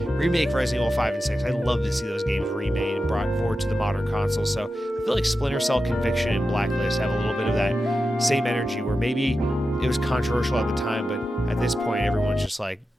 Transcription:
X:1
M:4/4
L:1/16
Q:"Swing 16ths" 1/4=77
K:Bb
V:1 name="Soft synth lead"
c2 d6 B6 B2 | c2 c2 B4 A4 e2 d2 | c2 c4 d2 f6 z2 | z12 f2 e2 |]
V:2 name="Tine electric piano"
[DEFGB]6- [DEFGB] z4 z [DEFGc]2 [DEFGB]2 | [B,CFBa]6- [B,CFBa] z4 z [B,CFAB]2 [B,CFAB]2 | [A,CDFG]4- [A,CDFG] z [A,CDFG]4- [A,CDFG] [A,CDFG]4- [A,CDFG] | [B,CEFG_A]4- [B,CEFGA] z [B,CEFA]4- [B,CEFA] [B,CEFA]4- [B,CEFA] |]
V:3 name="Saxophone section"
z16 | z16 | [CDG]12- [CDG]2 z2 | [_A,B,F]12- [A,B,F]2 z2 |]
V:4 name="Fretless electric bass" clef=bass
C,,4- C,, z C,, C, C,,2 z C,, z B,,, z D,, | G,,,2 G,,,4- G,,, z3 A,,,2 z B,,, F,,,2 | B,,,4- B,,, z B,,, B,,4 z2 B,,, z D,, | _D,,2 D,,4- D,, z3 B,,,2 z B,,, G,,,2 |]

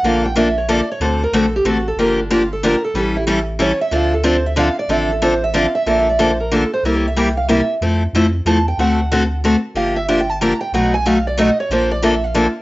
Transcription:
X:1
M:3/4
L:1/16
Q:"Swing" 1/4=185
K:Dm
V:1 name="Steel-string acoustic guitar"
f2 g2 e2 ^c2 d2 c2 | c2 B2 A2 G2 ^F2 A2 | B2 D2 F2 A2 B2 A2 | G2 E2 z4 ^c2 e2 |
f2 A2 c2 e2 f2 d2 | e2 A2 c2 e2 f2 e2 | (3d2 e2 d2 c2 B2 A2 c2 | (3B2 ^c2 e2 g2 f2 e3 z |
z8 a2 g2 | ^f8 z4 | f2 e2 (3f2 g2 a2 b2 g2 | ^f2 ^g2 =f2 d2 ^d2 ^c2 |
c2 d2 e2 f6 |]
V:2 name="Steel-string acoustic guitar"
[D,F,B,DA]2 z2 [D,F,B,DA]2 z2 [D,F,B,DA]2 z2 | [D,A,C^FA]2 z2 [D,A,CFA]2 z2 [D,A,CFA]2 z2 | [D,F,B,DG]2 z2 [D,F,B,DG]2 z2 [D,F,B,DG]2 z2 | [E,G,^CEA]2 z2 [E,G,CEA]2 z2 [E,G,CEA]2 z2 |
[D,F,CDA]2 z2 [D,F,CDA]2 z2 [D,F,CDA]2 z2 | [D,F,CDA]2 z2 [D,F,CDA]2 z2 [D,F,CDA]2 z2 | [D,F,B,DA]2 z2 [D,F,B,DA]2 z2 [D,F,B,DA]2 z2 | [C,G,B,EG]2 z2 [C,G,B,EG]2 z2 [C,G,B,EG]2 z2 |
[F,A,CEA]2 z2 [F,A,CEA]2 z2 [F,A,CEA]2 z2 | [D,A,C^FA]2 z2 [D,A,CFA]2 z2 [D,A,CFA]2 z2 | [D,F,B,DG]2 z2 [D,F,B,DG]2 z2 [D,F,B,DG]2 z2 | [=B,,^F,A,^D^F]2 z2 [B,,F,A,DF]2 z2 [B,,F,A,DF]2 z2 |
[D,F,B,DA]2 z2 [D,F,B,DA]2 z2 [D,F,B,DA]2 z2 |]
V:3 name="Analog synth bass" clef=bass
B,,,12 | D,,4 B,,,4 A,,,4 | G,,,12 | A,,,12 |
D,,12 | A,,,12 | B,,,12 | C,,12 |
F,,4 F,,4 E,,4 | D,,12 | G,,,12 | =B,,,12 |
B,,,12 |]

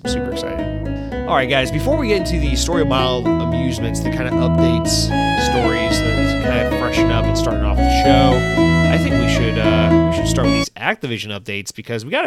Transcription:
X:1
M:5/4
L:1/8
Q:1/4=113
K:C#m
V:1 name="Violin"
z8 z2 | z8 z g- | g e3 d c2 z2 f- | f e3 e c2 z2 c' |]
V:2 name="Nylon-string guitar"
B, E D C B, D E E D C | C F E D C D E E D C | B, E D C B, D E E D C | C F E D C D E E D C |]
V:3 name="Double bass" clef=bass
C,,2 G,,,2 C,,2 G,,,2 B,,,2 | A,,,2 E,,2 A,,,2 E,,2 A,,,2 | C,,2 G,,,2 C,,2 G,,,2 B,,,2 | A,,,2 E,,2 A,,,2 E,,2 A,,,2 |]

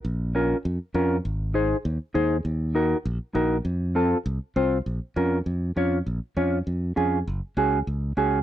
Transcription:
X:1
M:4/4
L:1/8
Q:1/4=199
K:Bbm
V:1 name="Clean electric guitar"
z2 [DFB] z3 [DFB] z | z2 [EAc] z3 [EAc] z | z2 [EGB] z3 [EGB] z | z2 [CF=A] z3 [CFc] z |
z2 [DFB] z3 [DFd] z | z2 [DFd] z3 [DFA] z | z2 [DGA] z3 [DGA] z |]
V:2 name="Fingered electric bass" clef=bass
B,,,4 F,, z F,,2 | A,,,4 E,, z E,,2 | E,,4 B,,, z B,,,2 | F,,4 C,, z C,,2 |
B,,, z F,,2 F,,2 F,,2 | B,,, z F,,2 F,,2 F,,2 | G,,, z D,,2 D,,2 D,,2 |]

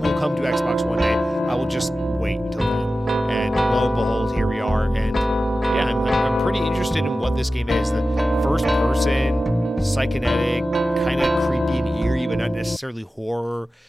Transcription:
X:1
M:4/4
L:1/16
Q:1/4=94
K:Am
V:1 name="Tine electric piano"
[F,DEc]3 [F,DEc]3 [F,DEc]8- [F,DEc]2 | [A,CGB]3 [A,CGB]3 [A,CGB]8- [A,CGB]2 | [A,CGB]3 [A,CGB]3 [A,CGB]8 z2 | [_B,D_Ec]3 [B,DEc]3 [B,DEc]8- [B,DEc]2 |
[F,DEc]3 [F,DEc]3 [F,DEc]8- [F,DEc]2 |]
V:2 name="Upright bass" clef=bass
D,,4- D,, C,, D,,4 z C,,3 A,,, z | A,,,4- A,,, G,,, A,,,4 z G,,, z E,,,2 z | A,,,4- A,,, G,,, A,,,4 z G,,, z C,,2 z | C,,4- C,, _B,,, C,,4 z B,,, z G,,,2 z |
D,,4- D,, C,, D,,4 z C,, z A,,,2 z |]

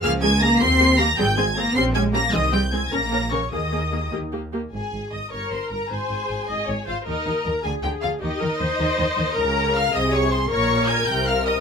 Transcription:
X:1
M:6/8
L:1/8
Q:3/8=104
K:Ab
V:1 name="Violin section"
f' a' b' c''2 b' | g' a' b' c'' a' b' | e' g' a' b'2 d' | e'3 z3 |
a2 e' d' c' b | a4- a f | e2 b a g f | e6 |
b2 f' e' d' c' | d'2 a' g' f' e' |]
V:2 name="Violin section"
f a b c'2 b | g a b c' a b | e g a b2 d | e3 z3 |
A2 e d c B | A4- A F | E2 B A G F | E6 |
B2 f e d c | d2 a g f e |]
V:3 name="Viola section"
[B,A] [B,A] [B,A] [B,G] [B,G] [B,G] | [CA] [CA] [CA] [DG] [DG] [DG] | [CA] [CA] [CA] [DB] [DB] [DB] | [B,A] [B,A] [B,A] [B,G] [B,G] [B,G] |
z3 B3 | c3 e d c | B3 A3 | G B c4 |
B3 A3 | B6 |]
V:4 name="Cello section" clef=bass
F, A, B, C2 B, | G, A, B, C A, B, | E, G, A, B,2 D, | E,3 z3 |
A,, A,, A,, G,, G,, G,, | A,, A,, A,, A,, A,, A,, | E, E, E, =D, D, D, | E, E, E, E, E, E, |
D,3 C,3 | B,,3 C,3 |]
V:5 name="Double bass section" clef=bass
D,,3 E,,3 | A,,,3 B,,,3 | C,,3 B,,,3 | E,,3 E,,3 |
A,,, A,,, A,,, G,,, G,,, G,,, | A,,, A,,, A,,, A,,, A,,, A,,, | E,, E,, E,, =D,, D,, D,, | E,, E,, E,, E,, E,, E,, |
D,,3 C,,3 | B,,,3 C,,3 |]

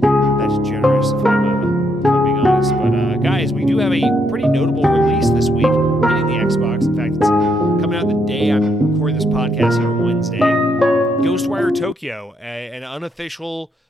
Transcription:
X:1
M:6/8
L:1/8
Q:3/8=50
K:Db
V:1 name="Steel pan"
A2 c B2 A | G2 z4 | =G2 c B3 | A4- A z |
B2 e d3 |]
V:2 name="Felt piano" clef=bass
D,, A,, D, A, F, D, | D,, B,, D, D [B,g] [D,e] | E,, B,, E, B, =G, E, | A,, F, A, A,, E, A, |
B,, F, D F D F |]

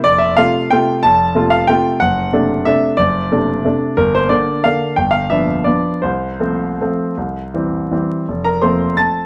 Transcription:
X:1
M:3/4
L:1/8
Q:1/4=177
K:F
V:1 name="Grand piano"
d e f2 g2 | a3 f g2 | ^f4 e2 | d6 |
B c d2 f2 | g f e2 d2 | c6- | c4 z2 |
z [Bb] [cc']2 [aa']2 |]
V:2 name="Grand piano"
F,,,2 [C,A,F]2 [C,A,F]2 | F,,,2 [C,A,F]2 [C,A,F]2 | ^F,,,2 [C,A,D]2 [C,A,D]2 | ^F,,,2 [C,A,D]2 [C,A,D]2 |
G,,,2 [D,B,D]2 [D,B,D]2 | G,,,2 [F,=B,D]2 [F,B,D]2 | C,,2 [F,A,C]2 [F,A,C]2 | C,,2 [E,G,C]2 [E,G,C]2 |
F,,,2 [F,A,C]4 |]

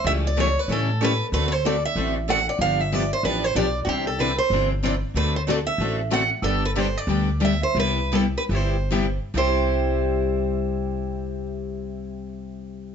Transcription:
X:1
M:4/4
L:1/16
Q:"Swing" 1/4=188
K:C
V:1 name="Steel-string acoustic guitar"
e2 d2 ^c2 B2 A4 B3 z | B3/2 B/2 c2 d2 e4 z2 ^f2 d2 | f2 e2 d2 c2 B2 c2 d3 z/2 ^F/2 | G2 A2 B2 c4 z2 d2 z2 |
B2 c2 d2 e4 z2 ^f2 z2 | A2 B2 c2 d6 e2 c2 | B4 A2 B2 c6 z2 | c16- |
c16 |]
V:2 name="Steel-string acoustic guitar"
[^C,G,^CEA^c]2 z2 [C,G,CEAc]2 z2 [C,G,CEAc]2 z2 [C,G,CEAc]2 z2 | [D,A,C^FA]2 z2 [D,A,CFA]2 z2 [D,A,CFA]2 z2 [D,A,CFA]2 z2 | [D,F,B,DG]2 z2 [D,F,B,DG]2 z2 [D,F,B,DG]2 z2 [D,F,B,DG]2 z2 | [C,D,G,CEc]2 z2 [C,D,G,CEc]2 z2 [C,D,G,CEc]2 z2 [C,D,G,CEc]2 z2 |
[D,A,C^FA]2 z2 [D,A,CFA]2 z2 [D,A,CFA]2 z2 [D,A,CFA]2 z2 | [D,G,B,DG]2 z2 [D,G,B,DG]2 z2 [D,G,B,DG]2 z2 [D,G,B,DG]2 z2 | [C,G,B,EG]2 z2 [C,G,B,EG]2 z2 [C,G,B,EG]2 z2 [C,G,B,EG]2 z2 | [C,G,EG]16- |
[C,G,EG]16 |]
V:3 name="Steel-string acoustic guitar"
[^C,E,A,^CG]2 z2 [C,E,A,CG]2 z2 [C,E,A,CG]2 z2 [C,E,A,CG]2 z2 | [D,A,C^FA]2 z2 [D,A,CFA]2 z2 [D,A,CFA]2 z2 [D,A,CFA]2 z2 | [D,F,B,DG]2 z2 [D,F,B,DG]2 z2 [D,F,B,DG]2 z2 [D,F,B,DG]2 z2 | [C,E,CD]2 z2 [C,E,CD]2 z2 [C,E,CD]2 z2 [C,E,CD]2 z2 |
[D,A,C^FA]2 z2 [D,A,CFA]2 z2 [D,A,CFA]2 z2 [D,A,CFA]2 z2 | [D,G,B,DG]2 z2 [D,G,B,DG]2 z2 [D,G,B,DG]2 z2 [D,G,B,DG]2 z2 | [C,G,B,EG]2 z2 [C,G,B,EG]2 z2 [C,G,B,EG]2 z2 [C,G,B,EG]2 z2 | [C,G,EG]16- |
[C,G,EG]16 |]
V:4 name="Upright bass" clef=bass
^C,,8 A,,8 | D,,8 A,,,8 | G,,,8 A,,,4 B,,,4 | C,,8 G,,,8 |
D,,8 A,,,8 | G,,,8 D,,8 | C,,8 G,,,8 | C,,16- |
C,,16 |]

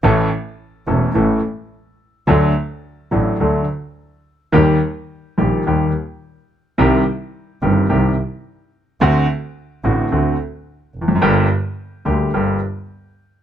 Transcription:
X:1
M:4/4
L:1/16
Q:1/4=107
K:Dphr
V:1 name="Grand piano" clef=bass
[A,,,A,,=E,A,^CA]2 z4 [=E,,,=E,,E,A,CA]2 [A,,,A,,E,A,CA]2 z6 | [D,,D,^F,A,DA]2 z4 [A,,,A,,F,A,DA]2 [D,,D,F,A,DA]2 z6 | [E,,E,G,B,G]2 z4 [B,,,B,,E,G,B,G]2 [E,,E,G,B,G]2 z6 | [C,,C,E,G,CG]2 z4 [G,,,G,,E,G,CG]2 [C,,C,E,G,CG]2 z6 |
[D,,D,A,C^F]2 z4 [A,,,A,,D,A,CF]2 [D,,D,A,CF]2 z4 z/2 =E,,/2 =F,,/2 ^F,,/2 | [G,,,G,,D,G,B,G]2 z4 [D,,D,G,B,G]2 [G,,,G,,D,G,B,G]2 z6 |]
V:2 name="Double bass" clef=bass
A,,,2 z4 =E,,,2 A,,,2 z6 | D,,2 z4 A,,,2 D,,2 z6 | E,,2 z4 B,,,2 E,,2 z6 | C,,2 z4 G,,,2 C,,2 z6 |
D,,2 z4 A,,,2 D,,2 z4 F,,,2 | G,,,2 z4 D,,2 G,,,2 z6 |]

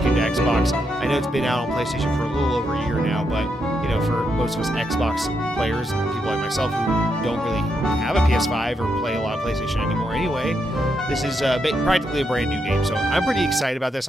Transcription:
X:1
M:3/4
L:1/16
Q:1/4=185
K:Bm
V:1 name="Violin"
d8 e2 f2 | [K:D] d2 c2 d4 e2 e2 | d4 B4 c2 d2 | B2 A2 B4 c4 |
B4 A4 g2 a2 | f2 e2 f2 f2 g2 a2 | g2 f2 g4 f2 g2 | e3 d3 c4 d2 |
f2 z2 f2 f2 z4 | [K:G] B3 e3 d6 | c2 B2 A2 d6 | c3 f3 e6 |
d2 e2 f2 f6 | d3 g3 g6 |]
V:2 name="String section"
[DFB]2 z2 [DFB]2 [DFB]2 z4 | [K:D] z12 | z12 | z12 |
z12 | z12 | z12 | z12 |
z12 | [K:G] z12 | z12 | z12 |
z12 | [DGB]2 z2 [DGB]2 z2 [DGB]2 z2 |]
V:3 name="Bandoneon"
z8 E2 F2 | [K:D] D2 C2 D4 E2 E2 | D4 B,4 C2 D2 | B,2 A,2 B,4 C4 |
B,4 A,4 G2 A2 | F2 E2 F2 F2 G2 A2 | G2 F2 G4 F2 G2 | E3 D3 C4 D2 |
[DFA]2 z2 [DFA]2 [DFA]2 z4 | [K:G] B3 e3 d6 | c2 B2 A2 d6 | c3 f3 e6 |
d2 e2 f2 f6 | d3 g3 g6 |]
V:4 name="Grand piano" clef=bass
[D,F,B,]2 z2 [D,F,B,]2 [D,F,B,]2 z4 | [K:D] [D,,D,F,A,E]2 z2 [A,,,A,,D,F,A,E]2 z2 [D,,D,F,A,E]2 z/2 B,,,/2 =C,,/2 ^C,,/2 | [D,,D,F,B,F]2 z2 [D,,D,F,B,F]2 z2 [D,,D,F,B,F]2 z/2 C,,/2 D,,/2 _E,,/2 | [E,,D,E,^G,B,E]2 z2 [B,,,B,,D,G,B,E]2 z2 [E,,D,E,G,B,E]2 z/2 F,,,/2 =G,,,/2 ^G,,,/2 |
[A,,,A,,D,E,A,E]2 z2 [A,,,A,,C,E,A,E]2 z2 [E,,,E,,C,E,A,E]2 z2 | [D,,D,F,A,F]2 z2 [A,,,A,,D,F,A,F]2 z2 [D,,D,F,A,F]2 z2 | [G,,,G,,D,G,B,G]2 z2 [D,,D,G,B,G]2 z2 [G,,,G,,D,G,B,G]2 z2 | [A,,,A,,C,E,A,E]2 z2 [E,,,E,,C,E,A,E]2 z2 [A,,,A,,C,E,A,E]2 z/2 B,,,/2 =C,,/2 ^C,,/2 |
[A,,D,F,]2 z2 [A,,D,F,]2 [A,,D,F,]2 z4 | [K:G] [G,,,G,,D,A,B,G]2 z2 [D,,D,A,B,G]2 z2 [G,,,G,,D,A,B,G]2 z/2 F,,,/2 G,,,/2 _A,,,/2 | [A,,,A,,E,A,CA]2 z2 [E,,,E,,E,A,CA]2 z2 [A,,,A,,E,A,CA]2 z/2 A,,,/2 _B,,,/2 =B,,,/2 | [C,,C,E,G,CG]2 z2 [G,,,G,,E,G,CG]2 z2 [C,,C,E,G,CG]2 z2 |
[D,,D,E,A,DF]2 z2 [A,,,A,,E,A,DF]2 z2 [D,,D,E,A,DF]2 z2 | [G,,,G,,D,G,B,G]2 z2 [D,,D,G,B,G]2 z2 [G,,,G,,D,G,B,G]2 z2 |]
V:5 name="Upright bass" clef=bass
B,,,3/2 z2 z/2 B,,,3/2 z/2 B,,,3/2 z4 z/2 | [K:D] D,,3/2 z2 z/2 A,,,3/2 z2 z/2 D,,3/2 z B,,,/2 =C,,/2 ^C,,/2 | D,,3/2 z2 z/2 D,,3/2 z2 z/2 D,,3/2 z C,,/2 D,,/2 _E,,/2 | E,,3/2 z2 z/2 B,,,3/2 z2 z/2 E,,3/2 z F,,,/2 G,,,/2 ^G,,,/2 |
A,,,3/2 z2 z/2 A,,,3/2 z2 z/2 E,,,3/2 z2 z/2 | D,,3/2 z2 z/2 A,,,3/2 z2 z/2 D,,3/2 z2 z/2 | G,,,3/2 z2 z/2 D,,3/2 z2 z/2 G,,,3/2 z2 z/2 | A,,,3/2 z2 z/2 E,,,3/2 z2 z/2 A,,,3/2 z B,,,/2 =C,,/2 ^C,,/2 |
D,,3/2 z2 z/2 D,,3/2 z/2 D,,3/2 z4 z/2 | [K:G] G,,,3/2 z2 z/2 D,,3/2 z2 z/2 G,,,3/2 z F,,,/2 G,,,/2 _A,,,/2 | A,,,3/2 z2 z/2 E,,,3/2 z2 z/2 A,,,3/2 z A,,,/2 _B,,,/2 =B,,,/2 | C,,3/2 z2 z/2 G,,,3/2 z2 z/2 C,,3/2 z2 z/2 |
D,,3/2 z2 z/2 A,,,3/2 z2 z/2 D,,3/2 z2 z/2 | G,,,3/2 z2 z/2 D,,3/2 z2 z/2 G,,,3/2 z2 z/2 |]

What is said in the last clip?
came to Xbox. I know it's been out on PlayStation for a little over a year now, but you know, for most of us Xbox players, people like myself who don't really have a PS5 or play a lot of PlayStation anymore anyway. This is uh, practically a brand new game, so I'm pretty excited about this.